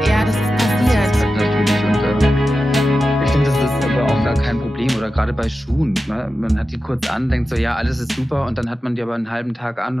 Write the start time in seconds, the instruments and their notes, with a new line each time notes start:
Already playing: clean electric guitar D#3 C#4 D#4 A#4, ambient pad D#5
0.06 picked electric bass G#1, clean electric guitar G#2 D#3 F#3 B3 D#4 G#4, ambient pad G#4 F#5 B5, kick, closed hi-hat
0.33 clean electric guitar F#3 B3 D#4 G#4, closed hi-hat
0.59 clean electric guitar G#2 D#3 F#3 B3 D#4 G#4, snare, closed hi-hat, tambourine
0.86 picked electric bass G#1, clean electric guitar B3 D#4 G#4, kick, closed hi-hat
0.90 clean electric guitar F#3
1.13 clean electric guitar F#3 B3 D#4 G#4, kick, closed hi-hat
1.39 picked electric bass G#1, clean electric guitar B3 D#4 G#4, closed hi-hat
1.44 clean electric guitar F#3
1.67 clean electric guitar G#2 D#3 F#3 B3 D#4 G#4, snare, closed hi-hat, tambourine
1.94 picked electric bass B1, clean electric guitar B3 D#4 G#4, closed hi-hat
2.20 picked electric bass C#2, clean electric guitar C#3 G#3 B3 E4 G#4, ambient pad C#5 E5 B5, kick, closed hi-hat
2.47 clean electric guitar B3 E4 G#4, closed hi-hat
2.74 clean electric guitar C#3 G#3 B3 C#4 E4 G#4, snare, closed hi-hat, tambourine
3.00 picked electric bass C#2, clean electric guitar B3 E4 G#4, closed hi-hat
3.27 clean electric guitar G#3 B3 C#4 E4, kick, closed hi-hat
3.31 clean electric guitar G#4
3.54 picked electric bass C#2, clean electric guitar B3 E4 G#4, closed hi-hat
3.81 clean electric guitar C#3 G#3 B3 C#4 E4 G#4, closed hi-hat, high tom
4.08 picked electric bass B1, clean electric guitar B3 E4 G#4, closed hi-hat, mid tom
4.22 floor tom
4.35 picked electric bass C#2, kick, closed hi-hat
4.89 snare, closed hi-hat
5.16 picked electric bass C#2, kick
5.43 kick, closed hi-hat
5.69 picked electric bass C#2, kick
5.96 snare, closed hi-hat
6.22 picked electric bass C#2
6.49 picked electric bass D#2, kick, closed hi-hat
7.03 snare, closed hi-hat
7.30 picked electric bass D#2, kick
7.56 kick, closed hi-hat
7.83 picked electric bass D#2, kick
8.10 snare, closed hi-hat
8.37 picked electric bass F#1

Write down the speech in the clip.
Ja, das ist passiert. Das halt natürlich. Und ähm, ich finde, das ist aber auch gar kein Problem. Oder gerade bei Schuhen. Ne? Man hat die kurz an, denkt so, ja, alles ist super. Und dann hat man die aber einen halben Tag an.